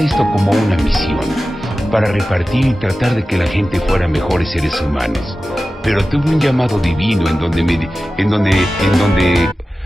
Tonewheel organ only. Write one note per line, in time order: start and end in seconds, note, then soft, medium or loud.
0.11 0.93 G#3 medium
0.11 0.93 A#3 medium
0.11 0.93 D#4 medium
0.11 0.93 A#4 medium
0.94 1.76 G3 medium
0.94 1.76 A#3 medium
0.94 1.76 D#4 medium
0.94 1.76 A#4 medium
1.77 3.42 G#3 medium
1.77 3.43 C4 medium
1.77 3.01 D#4 medium
1.77 3.01 C5 medium
3.03 3.30 A#4 medium
3.32 3.72 D#4 soft
3.32 3.46 C5 medium
3.47 5.12 A3 medium
3.47 5.12 C4 medium
3.47 5.12 F4 medium
3.47 5.12 C5 medium
5.15 6.80 F2 medium
5.15 6.81 G#3 medium
5.15 6.80 D4 medium
5.15 6.80 F4 medium
5.15 6.81 A#4 medium
6.84 6.90 G3 medium
6.84 7.66 A#3 medium
6.84 7.67 D#4 medium
6.84 7.67 A#4 medium
6.89 7.67 G#3 medium
7.68 8.50 G#3 medium
7.68 8.50 D4 medium
7.68 8.50 E4 medium
7.68 8.50 B4 medium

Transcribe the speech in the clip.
esto como una misión, para repartir y tratar de que la gente fuera mejores seres humanos. Pero tuve un llamado divino en donde, me, en donde, en donde